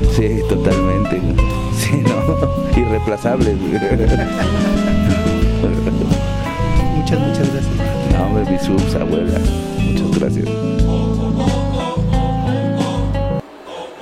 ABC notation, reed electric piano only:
X:1
M:4/4
L:1/16
Q:1/4=89
K:Amix
V:1 name="Reed electric piano" clef=bass
z3 [E,G,B,C]4 [B,,E,G,E]4 [E,G,B,C]4 [E,G,B,C] | z3 [F,^G,B,D]4 [F,G,B,E]4 [F,G,B,D]4 [F,G,B,E] | z3 [E,G,B,C]4 [C,E,G,B]4 [E,G,B,E]4 [C,E,G,B]- | [C,E,G,B]3 [E,G,B,C]4 [E,G,B,C]4 [E,G,B,E]4 [E,G,B,C]- |
[E,G,B,C]3 [E,G,B,C]4 [C,E,G,B]4 [E,G,B,C]4 [C,E,G,B] |]